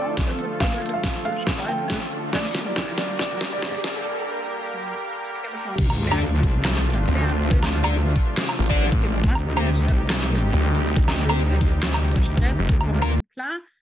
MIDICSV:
0, 0, Header, 1, 9, 480
1, 0, Start_track
1, 0, Tempo, 431655
1, 672, Time_signature, 4, 2, 24, 8
1, 14682, End_track
2, 0, Start_track
2, 0, Title_t, "Grand piano"
2, 0, Program_c, 0, 0
2, 0, Note_on_c, 0, 74, 87
2, 252, Note_off_c, 0, 74, 0
2, 672, Note_on_c, 0, 77, 89
2, 971, Note_off_c, 0, 77, 0
2, 1040, Note_on_c, 0, 77, 84
2, 1332, Note_off_c, 0, 77, 0
2, 1391, Note_on_c, 0, 77, 92
2, 1792, Note_off_c, 0, 77, 0
2, 1872, Note_on_c, 0, 79, 89
2, 2172, Note_off_c, 0, 79, 0
2, 2591, Note_on_c, 0, 74, 89
2, 2891, Note_off_c, 0, 74, 0
2, 2960, Note_on_c, 0, 74, 80
2, 3252, Note_off_c, 0, 74, 0
2, 3311, Note_on_c, 0, 74, 91
2, 3533, Note_off_c, 0, 74, 0
2, 3551, Note_on_c, 0, 74, 95
2, 3851, Note_off_c, 0, 74, 0
2, 3920, Note_on_c, 0, 74, 95
2, 4212, Note_off_c, 0, 74, 0
2, 4271, Note_on_c, 0, 74, 87
2, 4494, Note_off_c, 0, 74, 0
2, 14682, End_track
3, 0, Start_track
3, 0, Title_t, "Distorted electric guitar"
3, 0, Program_c, 1, 30
3, 6798, Note_on_c, 1, 74, 106
3, 6802, Note_on_c, 1, 69, 89
3, 6808, Note_on_c, 1, 62, 99
3, 6902, Note_off_c, 1, 62, 0
3, 6902, Note_off_c, 1, 69, 0
3, 6902, Note_off_c, 1, 74, 0
3, 8717, Note_on_c, 1, 74, 99
3, 8723, Note_on_c, 1, 69, 80
3, 8727, Note_on_c, 1, 62, 77
3, 8821, Note_off_c, 1, 62, 0
3, 8821, Note_off_c, 1, 69, 0
3, 8821, Note_off_c, 1, 74, 0
3, 9678, Note_on_c, 1, 74, 109
3, 9683, Note_on_c, 1, 69, 81
3, 9689, Note_on_c, 1, 62, 92
3, 9850, Note_off_c, 1, 62, 0
3, 9850, Note_off_c, 1, 74, 0
3, 9851, Note_off_c, 1, 69, 0
3, 10637, Note_on_c, 1, 72, 105
3, 10642, Note_on_c, 1, 67, 93
3, 10646, Note_on_c, 1, 60, 84
3, 10741, Note_off_c, 1, 60, 0
3, 10742, Note_off_c, 1, 67, 0
3, 10742, Note_off_c, 1, 72, 0
3, 12558, Note_on_c, 1, 72, 90
3, 12562, Note_on_c, 1, 67, 78
3, 12567, Note_on_c, 1, 60, 75
3, 12662, Note_off_c, 1, 60, 0
3, 12662, Note_off_c, 1, 67, 0
3, 12662, Note_off_c, 1, 72, 0
3, 14477, Note_on_c, 1, 70, 108
3, 14482, Note_on_c, 1, 65, 82
3, 14485, Note_on_c, 1, 58, 87
3, 14581, Note_off_c, 1, 65, 0
3, 14581, Note_off_c, 1, 70, 0
3, 14582, Note_off_c, 1, 58, 0
3, 14682, End_track
4, 0, Start_track
4, 0, Title_t, "Supersaw synth"
4, 0, Program_c, 2, 81
4, 0, Note_on_c, 2, 50, 75
4, 0, Note_on_c, 2, 53, 66
4, 0, Note_on_c, 2, 57, 67
4, 0, Note_on_c, 2, 65, 69
4, 0, Note_on_c, 2, 69, 84
4, 2553, Note_off_c, 2, 53, 0
4, 2553, Note_off_c, 2, 57, 0
4, 2553, Note_off_c, 2, 65, 0
4, 2553, Note_off_c, 2, 69, 0
4, 2591, Note_on_c, 2, 55, 70
4, 2591, Note_on_c, 2, 58, 73
4, 2591, Note_on_c, 2, 67, 72
4, 2591, Note_on_c, 2, 70, 87
4, 6387, Note_off_c, 2, 50, 0
4, 6393, Note_off_c, 2, 55, 0
4, 6393, Note_off_c, 2, 58, 0
4, 6393, Note_off_c, 2, 67, 0
4, 6393, Note_off_c, 2, 70, 0
4, 6431, Note_on_c, 2, 48, 80
4, 6431, Note_on_c, 2, 53, 71
4, 6431, Note_on_c, 2, 57, 72
4, 6431, Note_on_c, 2, 62, 73
4, 6431, Note_on_c, 2, 65, 90
4, 10233, Note_off_c, 2, 53, 0
4, 10233, Note_off_c, 2, 57, 0
4, 10233, Note_off_c, 2, 62, 0
4, 10233, Note_off_c, 2, 65, 0
4, 10271, Note_on_c, 2, 63, 73
4, 10271, Note_on_c, 2, 67, 83
4, 10272, Note_on_c, 2, 55, 69
4, 14073, Note_off_c, 2, 55, 0
4, 14073, Note_off_c, 2, 63, 0
4, 14073, Note_off_c, 2, 67, 0
4, 14112, Note_on_c, 2, 53, 74
4, 14112, Note_on_c, 2, 58, 73
4, 14112, Note_on_c, 2, 62, 71
4, 14112, Note_on_c, 2, 65, 85
4, 14682, Note_off_c, 2, 48, 0
4, 14682, Note_off_c, 2, 53, 0
4, 14682, Note_off_c, 2, 58, 0
4, 14682, Note_off_c, 2, 62, 0
4, 14682, Note_off_c, 2, 65, 0
4, 14682, End_track
5, 0, Start_track
5, 0, Title_t, "Wobble bass"
5, 0, Program_c, 3, 39
5, 6431, Note_on_c, 3, 38, 101
5, 7134, Note_off_c, 3, 38, 0
5, 7151, Note_on_c, 3, 36, 97
5, 7854, Note_off_c, 3, 36, 0
5, 8351, Note_on_c, 3, 38, 99
5, 9054, Note_off_c, 3, 38, 0
5, 10272, Note_on_c, 3, 38, 97
5, 10974, Note_off_c, 3, 38, 0
5, 10992, Note_on_c, 3, 36, 98
5, 11694, Note_off_c, 3, 36, 0
5, 12192, Note_on_c, 3, 38, 99
5, 12894, Note_off_c, 3, 38, 0
5, 12911, Note_on_c, 3, 38, 95
5, 13134, Note_off_c, 3, 38, 0
5, 13152, Note_on_c, 3, 38, 100
5, 13614, Note_off_c, 3, 38, 0
5, 13632, Note_on_c, 3, 38, 97
5, 13980, Note_off_c, 3, 38, 0
5, 14111, Note_on_c, 3, 38, 100
5, 14682, Note_off_c, 3, 38, 0
5, 14682, End_track
6, 0, Start_track
6, 0, Title_t, "Detuned saw bass"
6, 0, Program_c, 4, 39
6, 7871, Note_on_c, 4, 38, 103
6, 8334, Note_off_c, 4, 38, 0
6, 9552, Note_on_c, 4, 33, 107
6, 10254, Note_off_c, 4, 33, 0
6, 11712, Note_on_c, 4, 38, 98
6, 12174, Note_off_c, 4, 38, 0
6, 14000, Note_on_c, 4, 29, 101
6, 14094, Note_off_c, 4, 29, 0
6, 14682, End_track
7, 0, Start_track
7, 0, Title_t, "Riser"
7, 0, Program_c, 5, 103
7, 0, Note_on_c, 5, 60, 76
7, 4512, Note_off_c, 5, 60, 0
7, 14682, End_track
8, 0, Start_track
8, 0, Title_t, "Sub drop"
8, 0, Program_c, 6, 103
8, 6431, Note_on_c, 6, 60, 76
8, 8352, Note_off_c, 6, 60, 0
8, 14682, End_track
9, 0, Start_track
9, 0, Title_t, "Drums"
9, 191, Note_on_c, 9, 36, 101
9, 191, Note_on_c, 9, 38, 53
9, 191, Note_on_c, 9, 42, 82
9, 302, Note_off_c, 9, 38, 0
9, 302, Note_off_c, 9, 42, 0
9, 303, Note_off_c, 9, 36, 0
9, 431, Note_on_c, 9, 42, 53
9, 542, Note_off_c, 9, 42, 0
9, 671, Note_on_c, 9, 36, 99
9, 671, Note_on_c, 9, 38, 56
9, 671, Note_on_c, 9, 42, 74
9, 782, Note_off_c, 9, 38, 0
9, 782, Note_off_c, 9, 42, 0
9, 783, Note_off_c, 9, 36, 0
9, 911, Note_on_c, 9, 42, 48
9, 954, Note_off_c, 9, 42, 0
9, 954, Note_on_c, 9, 42, 62
9, 991, Note_off_c, 9, 42, 0
9, 991, Note_on_c, 9, 42, 78
9, 1103, Note_off_c, 9, 42, 0
9, 1151, Note_on_c, 9, 36, 99
9, 1151, Note_on_c, 9, 38, 61
9, 1151, Note_on_c, 9, 42, 76
9, 1263, Note_off_c, 9, 36, 0
9, 1263, Note_off_c, 9, 38, 0
9, 1263, Note_off_c, 9, 42, 0
9, 1392, Note_on_c, 9, 42, 51
9, 1503, Note_off_c, 9, 42, 0
9, 1631, Note_on_c, 9, 36, 98
9, 1632, Note_on_c, 9, 38, 63
9, 1632, Note_on_c, 9, 42, 76
9, 1743, Note_off_c, 9, 36, 0
9, 1743, Note_off_c, 9, 38, 0
9, 1743, Note_off_c, 9, 42, 0
9, 1871, Note_on_c, 9, 42, 54
9, 1983, Note_off_c, 9, 42, 0
9, 2111, Note_on_c, 9, 36, 101
9, 2111, Note_on_c, 9, 38, 70
9, 2111, Note_on_c, 9, 42, 77
9, 2222, Note_off_c, 9, 36, 0
9, 2222, Note_off_c, 9, 38, 0
9, 2222, Note_off_c, 9, 42, 0
9, 2351, Note_on_c, 9, 42, 52
9, 2462, Note_off_c, 9, 42, 0
9, 2591, Note_on_c, 9, 36, 103
9, 2591, Note_on_c, 9, 38, 72
9, 2591, Note_on_c, 9, 42, 73
9, 2702, Note_off_c, 9, 36, 0
9, 2702, Note_off_c, 9, 38, 0
9, 2702, Note_off_c, 9, 42, 0
9, 2831, Note_on_c, 9, 38, 74
9, 2831, Note_on_c, 9, 42, 49
9, 2874, Note_off_c, 9, 42, 0
9, 2874, Note_on_c, 9, 42, 61
9, 2911, Note_off_c, 9, 42, 0
9, 2911, Note_on_c, 9, 42, 75
9, 2942, Note_off_c, 9, 38, 0
9, 3022, Note_off_c, 9, 42, 0
9, 3071, Note_on_c, 9, 36, 98
9, 3071, Note_on_c, 9, 38, 77
9, 3071, Note_on_c, 9, 42, 78
9, 3182, Note_off_c, 9, 36, 0
9, 3182, Note_off_c, 9, 38, 0
9, 3182, Note_off_c, 9, 42, 0
9, 3311, Note_on_c, 9, 38, 75
9, 3311, Note_on_c, 9, 42, 52
9, 3422, Note_off_c, 9, 38, 0
9, 3422, Note_off_c, 9, 42, 0
9, 3551, Note_on_c, 9, 36, 102
9, 3551, Note_on_c, 9, 38, 80
9, 3551, Note_on_c, 9, 42, 75
9, 3662, Note_off_c, 9, 36, 0
9, 3662, Note_off_c, 9, 38, 0
9, 3662, Note_off_c, 9, 42, 0
9, 3791, Note_on_c, 9, 38, 87
9, 3791, Note_on_c, 9, 42, 52
9, 3902, Note_off_c, 9, 38, 0
9, 3902, Note_off_c, 9, 42, 0
9, 4031, Note_on_c, 9, 36, 102
9, 4031, Note_on_c, 9, 38, 88
9, 4031, Note_on_c, 9, 42, 78
9, 4142, Note_off_c, 9, 36, 0
9, 4142, Note_off_c, 9, 38, 0
9, 4142, Note_off_c, 9, 42, 0
9, 4271, Note_on_c, 9, 38, 92
9, 4271, Note_on_c, 9, 42, 52
9, 4382, Note_off_c, 9, 38, 0
9, 4382, Note_off_c, 9, 42, 0
9, 6431, Note_on_c, 9, 36, 127
9, 6432, Note_on_c, 9, 42, 85
9, 6432, Note_on_c, 9, 49, 105
9, 6543, Note_off_c, 9, 36, 0
9, 6543, Note_off_c, 9, 42, 0
9, 6543, Note_off_c, 9, 49, 0
9, 6560, Note_on_c, 9, 42, 55
9, 6560, Note_on_c, 9, 77, 51
9, 6672, Note_off_c, 9, 42, 0
9, 6672, Note_off_c, 9, 77, 0
9, 6801, Note_on_c, 9, 77, 76
9, 6912, Note_off_c, 9, 77, 0
9, 6912, Note_on_c, 9, 42, 85
9, 7023, Note_off_c, 9, 42, 0
9, 7151, Note_on_c, 9, 36, 61
9, 7152, Note_on_c, 9, 42, 55
9, 7263, Note_off_c, 9, 36, 0
9, 7263, Note_off_c, 9, 42, 0
9, 7392, Note_on_c, 9, 38, 119
9, 7392, Note_on_c, 9, 39, 90
9, 7392, Note_on_c, 9, 42, 81
9, 7392, Note_on_c, 9, 77, 59
9, 7503, Note_off_c, 9, 38, 0
9, 7503, Note_off_c, 9, 39, 0
9, 7503, Note_off_c, 9, 42, 0
9, 7503, Note_off_c, 9, 77, 0
9, 7520, Note_on_c, 9, 42, 39
9, 7631, Note_off_c, 9, 42, 0
9, 7632, Note_on_c, 9, 42, 57
9, 7675, Note_off_c, 9, 42, 0
9, 7675, Note_on_c, 9, 42, 69
9, 7712, Note_off_c, 9, 42, 0
9, 7712, Note_on_c, 9, 42, 93
9, 7823, Note_off_c, 9, 42, 0
9, 7872, Note_on_c, 9, 42, 88
9, 7983, Note_off_c, 9, 42, 0
9, 8111, Note_on_c, 9, 42, 54
9, 8223, Note_off_c, 9, 42, 0
9, 8351, Note_on_c, 9, 36, 124
9, 8351, Note_on_c, 9, 42, 78
9, 8463, Note_off_c, 9, 36, 0
9, 8463, Note_off_c, 9, 42, 0
9, 8481, Note_on_c, 9, 38, 38
9, 8481, Note_on_c, 9, 42, 53
9, 8481, Note_on_c, 9, 77, 50
9, 8592, Note_off_c, 9, 38, 0
9, 8592, Note_off_c, 9, 42, 0
9, 8592, Note_off_c, 9, 77, 0
9, 8721, Note_on_c, 9, 77, 79
9, 8831, Note_on_c, 9, 42, 80
9, 8832, Note_off_c, 9, 77, 0
9, 8942, Note_off_c, 9, 42, 0
9, 9071, Note_on_c, 9, 42, 53
9, 9072, Note_on_c, 9, 36, 64
9, 9182, Note_off_c, 9, 42, 0
9, 9183, Note_off_c, 9, 36, 0
9, 9312, Note_on_c, 9, 38, 121
9, 9312, Note_on_c, 9, 39, 92
9, 9312, Note_on_c, 9, 42, 76
9, 9423, Note_off_c, 9, 38, 0
9, 9423, Note_off_c, 9, 39, 0
9, 9423, Note_off_c, 9, 42, 0
9, 9440, Note_on_c, 9, 42, 39
9, 9440, Note_on_c, 9, 77, 76
9, 9552, Note_off_c, 9, 42, 0
9, 9552, Note_off_c, 9, 77, 0
9, 9552, Note_on_c, 9, 42, 53
9, 9595, Note_off_c, 9, 42, 0
9, 9595, Note_on_c, 9, 42, 68
9, 9632, Note_off_c, 9, 42, 0
9, 9632, Note_on_c, 9, 42, 87
9, 9681, Note_on_c, 9, 36, 63
9, 9743, Note_off_c, 9, 42, 0
9, 9792, Note_off_c, 9, 36, 0
9, 9792, Note_on_c, 9, 42, 80
9, 9903, Note_off_c, 9, 42, 0
9, 9920, Note_on_c, 9, 36, 109
9, 10032, Note_off_c, 9, 36, 0
9, 10032, Note_on_c, 9, 42, 56
9, 10143, Note_off_c, 9, 42, 0
9, 10272, Note_on_c, 9, 36, 127
9, 10272, Note_on_c, 9, 42, 75
9, 10383, Note_off_c, 9, 36, 0
9, 10383, Note_off_c, 9, 42, 0
9, 10401, Note_on_c, 9, 42, 52
9, 10401, Note_on_c, 9, 77, 51
9, 10512, Note_off_c, 9, 42, 0
9, 10512, Note_off_c, 9, 77, 0
9, 10641, Note_on_c, 9, 77, 80
9, 10751, Note_on_c, 9, 42, 80
9, 10752, Note_off_c, 9, 77, 0
9, 10863, Note_off_c, 9, 42, 0
9, 10991, Note_on_c, 9, 42, 54
9, 10992, Note_on_c, 9, 36, 64
9, 11103, Note_off_c, 9, 36, 0
9, 11103, Note_off_c, 9, 42, 0
9, 11231, Note_on_c, 9, 38, 126
9, 11231, Note_on_c, 9, 39, 93
9, 11231, Note_on_c, 9, 42, 78
9, 11231, Note_on_c, 9, 77, 57
9, 11342, Note_off_c, 9, 38, 0
9, 11342, Note_off_c, 9, 39, 0
9, 11342, Note_off_c, 9, 42, 0
9, 11342, Note_off_c, 9, 77, 0
9, 11360, Note_on_c, 9, 42, 38
9, 11471, Note_off_c, 9, 42, 0
9, 11471, Note_on_c, 9, 42, 52
9, 11514, Note_off_c, 9, 42, 0
9, 11514, Note_on_c, 9, 42, 68
9, 11551, Note_off_c, 9, 42, 0
9, 11551, Note_on_c, 9, 42, 86
9, 11662, Note_off_c, 9, 42, 0
9, 11711, Note_on_c, 9, 42, 77
9, 11823, Note_off_c, 9, 42, 0
9, 11952, Note_on_c, 9, 42, 54
9, 12063, Note_off_c, 9, 42, 0
9, 12192, Note_on_c, 9, 36, 127
9, 12192, Note_on_c, 9, 42, 78
9, 12303, Note_off_c, 9, 36, 0
9, 12303, Note_off_c, 9, 42, 0
9, 12320, Note_on_c, 9, 38, 38
9, 12320, Note_on_c, 9, 42, 53
9, 12320, Note_on_c, 9, 77, 53
9, 12432, Note_off_c, 9, 38, 0
9, 12432, Note_off_c, 9, 42, 0
9, 12432, Note_off_c, 9, 77, 0
9, 12561, Note_on_c, 9, 77, 77
9, 12672, Note_off_c, 9, 77, 0
9, 12672, Note_on_c, 9, 42, 77
9, 12783, Note_off_c, 9, 42, 0
9, 12911, Note_on_c, 9, 36, 66
9, 12912, Note_on_c, 9, 42, 50
9, 13023, Note_off_c, 9, 36, 0
9, 13023, Note_off_c, 9, 42, 0
9, 13152, Note_on_c, 9, 38, 121
9, 13152, Note_on_c, 9, 39, 89
9, 13152, Note_on_c, 9, 42, 76
9, 13263, Note_off_c, 9, 38, 0
9, 13263, Note_off_c, 9, 39, 0
9, 13263, Note_off_c, 9, 42, 0
9, 13280, Note_on_c, 9, 42, 35
9, 13280, Note_on_c, 9, 77, 81
9, 13392, Note_off_c, 9, 42, 0
9, 13392, Note_off_c, 9, 77, 0
9, 13392, Note_on_c, 9, 42, 50
9, 13434, Note_off_c, 9, 42, 0
9, 13434, Note_on_c, 9, 42, 69
9, 13471, Note_off_c, 9, 42, 0
9, 13471, Note_on_c, 9, 42, 81
9, 13520, Note_on_c, 9, 36, 66
9, 13583, Note_off_c, 9, 42, 0
9, 13632, Note_off_c, 9, 36, 0
9, 13632, Note_on_c, 9, 42, 79
9, 13743, Note_off_c, 9, 42, 0
9, 13760, Note_on_c, 9, 36, 103
9, 13871, Note_on_c, 9, 42, 54
9, 13872, Note_off_c, 9, 36, 0
9, 13982, Note_off_c, 9, 42, 0
9, 14111, Note_on_c, 9, 36, 120
9, 14111, Note_on_c, 9, 42, 77
9, 14222, Note_off_c, 9, 42, 0
9, 14223, Note_off_c, 9, 36, 0
9, 14241, Note_on_c, 9, 42, 53
9, 14241, Note_on_c, 9, 77, 57
9, 14352, Note_off_c, 9, 42, 0
9, 14352, Note_off_c, 9, 77, 0
9, 14481, Note_on_c, 9, 77, 84
9, 14592, Note_off_c, 9, 77, 0
9, 14592, Note_on_c, 9, 42, 76
9, 14682, Note_off_c, 9, 42, 0
9, 14682, End_track
0, 0, End_of_file